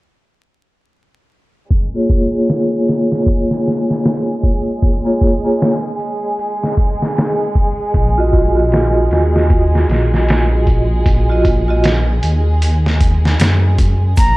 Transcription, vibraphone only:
1.94 A#3 F4 G#4 C#5
2.31 A#3 F4 G#4 C#5
5.05 A#3 F4 G#4 C#5
5.44 A#3 F4 G#4 C#5
8.18 F4 F#4 D#5
8.54 F4 F#4 D#5
11.29 F4 F#4 D#5
11.68 F4 F#4 D#5

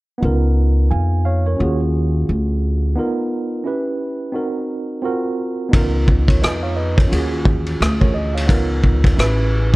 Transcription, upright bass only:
0.22 C#2
0.91 F2
1.60 D#2
2.29 D2
5.74 C#2
6.43 F2
7.12 D#2
7.80 D2
8.49 C#2
9.18 A1

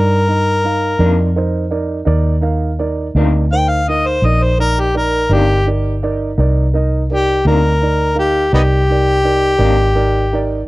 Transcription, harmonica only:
Already playing: A#4
3.52 G5
3.69 F5
3.88 D#5
4.06 C5
4.26 D#5
4.43 C5
4.60 A#4
4.80 G4
4.97 A#4
5.33 G4
7.12 G4
7.48 A#4
8.19 G4
8.54 B3 D#4 G4

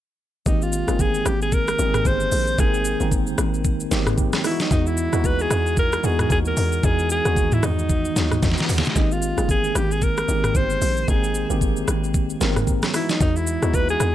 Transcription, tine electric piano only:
0.46 D#3 G#3 A#3 C4 G4
0.88 D#3 G#3 A#3 C4 G#4
1.78 D#3 G#3 A#3 C4 G4
1.86 G#4
2.58 D#3 G#3 A#3 C4 A#4
3.00 D#3 G#3 A#3 C4 D#4
3.91 D#3 G#3 A#3 C4 G4
4.44 E3 G#3 B3 D#4 E4
4.51 F#4
5.13 G#3 B3 D#4 E4 F#4
6.03 E3 G#3 B3 D#4 F#4
6.83 E3 G#3 B3 D#4 G#4
7.25 D#3 G#3 B3 D#4 F#4
8.16 E3 G#3 B3 D#4 F#4
8.95 D#3 G#3 A#3 C4 G4
9.37 D#3 G#3 A#3 C4 G#4
10.28 D#3 G#3 A#3 C4 G4
11.08 D#3 G#3 A#3 C4 D#4
11.50 D#3 G#3 A#3 C4 G4
12.40 D#3 G#3 A#3 C4 A#4
12.93 E3 G#3 B3 D#4 F#4
13.62 G#3 B3 D#4 E4 F#4

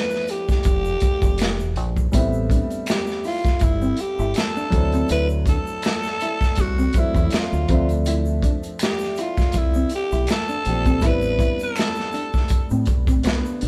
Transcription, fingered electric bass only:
0.66 F1
1.22 F1
1.60 E1
1.77 A#1
2.14 A1
3.62 G1
4.19 G1
4.73 D2
5.10 D2
6.58 C2
7.15 E2
7.53 D2
7.69 D2
9.54 C2
10.12 B1
10.66 A#1
11.03 A1
12.71 A2
12.88 B1
13.08 A1
13.25 C2
13.62 A#1

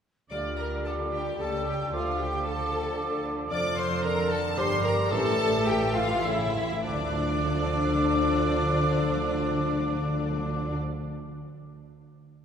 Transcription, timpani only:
0.31 D3
5.19 A2
5.28 A2
5.43 A2
5.82 A2
5.90 A2
5.98 A2
6.06 A2
6.14 A2
6.22 A2
6.30 A2
6.39 A2
6.47 A2
6.55 A2
6.64 A2
6.72 A2
6.85 D3
6.93 D3
7.00 D3
7.07 D3
7.15 D3
7.23 D3
7.30 D3
7.37 D3
7.44 D3
7.50 D3
7.58 D3
7.73 D3
7.80 D3
7.87 D3
7.95 D3
8.02 D3
8.09 D3
8.16 D3
8.23 D3
8.31 D3
8.37 D3
8.44 D3
8.51 D3
8.58 D3
8.66 D3
8.73 D3
8.80 D3
8.88 D3
8.94 D3
9.01 D3
9.16 D3
9.23 D3
9.30 D3
9.37 D3
9.44 D3
9.51 D3
9.58 D3
9.66 D3
9.73 D3
9.80 D3
9.88 D3
9.95 D3
10.02 D3
10.09 D3
10.16 D3
10.24 D3
10.31 D3
10.38 D3
10.46 D3
10.53 D3
10.60 D3
10.67 D3
10.75 D3

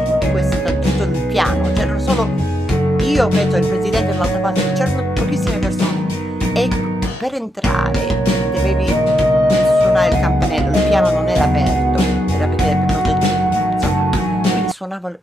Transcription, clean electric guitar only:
Already playing: A#3 C#4 F#4 A#4
0.21 C#3 F#3 B3 D#4 G#4
0.50 B3 D#4 G#4
0.84 C#3 F#3 B3 D#4 G#4
1.15 B3 D#4 G#4
1.46 F#3 B3 D#4 G#4
1.76 B3 D#4 G#4
2.08 C#3 F#3 B3 D#4 G#4
2.38 B3 D#4 G#4
2.68 F#2 C#3 F#3 A3 D#4 F#4
3.00 F#3 A3 D#4 F#4
3.31 F#2 C#3 F#3 A3 D#4 F#4
3.63 F#3 A3 D#4 F#4
3.93 F#3 A3 D#4 F#4
4.23 F#3 A3 D#4 F#4
4.55 F#2 C#3 F#3 A3 D#4 F#4
4.86 F#3 A3 D#4 F#4
5.17 G#2 D#3 F#3 B3 D#4
5.50 F#3 B3 D#4
5.79 G#2 D#3 F#3 B3 D#4 A#4
6.10 F#3 B3 D#4 A#4
6.41 F#3 B3 D#4 A#4
6.70 F#3 B3 D#4 A#4
7.63 B2 D#3 A#3 C#4 F#4 A#4
7.95 A#3 C#4 F#4 A#4
8.26 A#3 C#4 F#4 A#4
8.56 A#3 C#4 F#4 A#4
8.88 D#3 A#3 C#4 F#4 A#4
9.19 A#3 C#4 F#4 A#4
9.50 A#3 C#4 F#4 A#4
9.81 A#3 C#4 F#4 A#4
10.11 C#3 F#3 B3 D#4 G#4
10.43 B3 D#4 G#4
10.74 F#3 B3 D#4 G#4
11.05 B3 D#4 G#4
11.35 C#3 F#3 B3 D#4 G#4
11.67 B3 D#4 G#4
11.99 F#3 B3 D#4 G#4
12.29 B3 D#4 G#4
12.59 F#2 C#3 F#3 A3 D#4 F#4
12.90 F#3 A3 D#4 F#4
13.22 F#3 A3 D#4 F#4
13.53 F#3 A3 D#4 F#4
13.82 F#2 C#3 F#3 A3 D#4 F#4
14.15 F#3 A3 D#4 F#4
14.45 F#3 A3 D#4 F#4

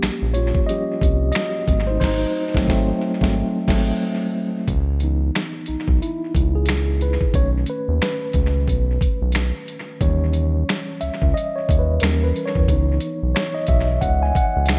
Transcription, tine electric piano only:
Already playing: F3 G3 A#3 C#4 G4
0.34 F4 C#5
0.66 F3 G3 C#4 G4 D#5
1.32 F#4 D#5
1.68 F#3 A3 C4
1.87 D#4 C5
2.00 D#4 C5
2.56 F#3 A3 C4
2.69 F#3 A3 C4
3.22 F#3 A3 C4
3.67 F#3 A3 C4
5.01 E3 B3 D#4
5.68 D#4
6.02 E4
6.55 G#4
7.02 B4
7.34 D#3 A3 C#4 C#5
7.70 B4
8.02 B4
10.01 E3 G3 C#4 C#5
11.01 E5
11.34 D#5
11.56 C#5
11.79 B4
12.02 E3 G3 C#4 A#4
12.24 B4
12.46 C#5
12.69 E3 B3 D#4
13.35 C#5
13.55 D#5
13.68 E5
14.01 F#5
14.23 G#5
14.37 F#5

